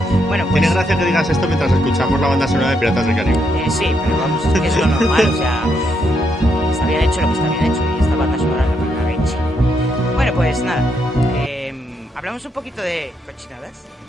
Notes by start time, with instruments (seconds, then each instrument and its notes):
Already playing: analog synth pad F#3 F#4, viola section A#3, violin section F#4 A#4 B5
0.11 double bass section F#1, cello section F#2, analog synth bass F#2, analog synth pad F#3 C#4 F#4 A#4, viola section A#3 C#4, violin section F#4 A#4 A#5
0.30 analog synth bass F#2
0.50 double bass section F#1, analog synth bass F#2, cello section F#2, viola section A#3 C#4, violin section F#4 A#4
0.70 analog synth bass F#2
0.90 double bass section F#1, analog synth bass F#2, cello section F#2, viola section A#3 C#4, violin section F#4 A#4
1.10 analog synth bass F#3
1.29 double bass section F#1, analog synth bass F#2, cello section F#2, viola section A#3 C#4, violin section F#4 A#4 G#5
1.50 analog synth bass F#2
1.69 double bass section F#1, cello section F#2, analog synth bass F#2, viola section A#3 C#4, violin section F#4 A#4 A#5
1.90 analog synth bass F#2
2.08 double bass section F#1, cello section F#2, analog synth bass F#3, viola section A#3 C#4, violin section F#4 A#4
2.28 analog synth bass F#2
2.48 double bass section F#1, cello section F#2, analog synth bass F#2, viola section A#3 C#4, violin section F#4 A#4 F#5
2.68 analog synth bass F#2
2.87 double bass section F#1, cello section F#2, analog synth bass F#2, viola section A#3 C#4, violin section F#4 A#4 G#5
3.08 analog synth bass F#2
3.26 analog synth bass D#2, double bass section D#2, cello section D#2, viola section F#3 D#4, analog synth pad F#3 D#4 F#4 A#4, violin section F#4 A#4 A#5, taiko
3.47 analog synth bass D#2
3.66 analog synth bass D#2, double bass section D#2, cello section D#2, viola section F#3 D#4, violin section F#4 A#4
3.85 analog synth bass D#2
4.05 analog synth bass D#2, double bass section D#2, cello section D#2, viola section F#3 D#4, violin section F#4 A#4
4.25 analog synth bass D#3
4.45 double bass section D#2, cello section D#2, analog synth bass D#2, viola section F#3 D#4, violin section F#4 A#4, taiko
4.65 analog synth bass D#2
4.84 cello section D#2, double bass section D#2, analog synth bass D#2, viola section F#3 D#4, violin section F#4 A#4 D#6
5.04 analog synth bass D#2
5.23 double bass section D#2, cello section D#2, analog synth bass D#3, viola section F#3 D#4, violin section F#4 A#4
5.43 analog synth bass D#2
5.63 analog synth bass D#2, cello section D#2, double bass section D#2, viola section F#3 D#4, violin section F#4 A#4 B5
5.83 analog synth bass D#2
5.89 violin section A#5
6.02 analog synth bass D#2, cello section D#2, double bass section D#2, viola section F#3 D#4, violin section F#4 A#4
6.15 violin section G#5
6.22 analog synth bass D#2
6.41 analog synth bass D#2, cello section D#2, double bass section D#2, viola section F#3 D#4, analog synth pad F#3 D#4 F#4 A#4, violin section F#4 A#4 A#5, taiko
6.62 analog synth bass D#2
6.81 analog synth bass D#2, double bass section D#2, cello section D#2, viola section F#3 D#4, violin section F#4 A#4
7.01 analog synth bass D#2, taiko
7.20 analog synth bass D#2, double bass section D#2, cello section D#2, viola section F#3 D#4, violin section F#4 A#4
7.41 analog synth bass D#3
7.60 analog synth bass D#2, cello section D#2, double bass section D#2, viola section F#3 D#4, violin section F#4 A#4
7.80 analog synth bass D#2
8.00 analog synth bass D#2, cello section D#2, double bass section D#2, viola section F#3 D#4, violin section F#4 A#4, taiko
8.20 analog synth bass D#2
8.40 cello section D#2, double bass section D#2, analog synth bass D#3, viola section F#3 D#4, violin section F#4 A#4
8.59 analog synth bass D#2, taiko
8.79 analog synth bass D#2, cello section D#2, double bass section D#2, viola section F#3 D#4, violin section F#4 A#4
9.00 analog synth bass D#2
9.19 analog synth bass D#2, cello section D#2, double bass section D#2, viola section F#3 D#4, violin section F#4 A#4, taiko
9.39 analog synth bass D#2
9.58 double bass section B1, cello section B2, analog synth bass B2, analog synth pad F#3 D#4 F#4 B4, viola section F#3 D#4, violin section F#4 B4 D#5, taiko
9.79 analog synth bass B2
9.97 double bass section B1, analog synth bass B2, cello section B2, viola section F#3 D#4, violin section F#4 B4
10.17 analog synth bass B2, taiko
10.36 double bass section B1, cello section B2, analog synth bass B2, viola section F#3 D#4, violin section F#4 B4 F#5
10.58 analog synth bass B3
10.76 double bass section B1, cello section B2, analog synth bass B2, viola section F#3 D#4, violin section F#4 B4
10.97 analog synth bass B2
11.16 double bass section B1, cello section B2, analog synth bass B2, viola section F#3 D#4, violin section F#4 B4 F5, taiko
11.37 analog synth bass B2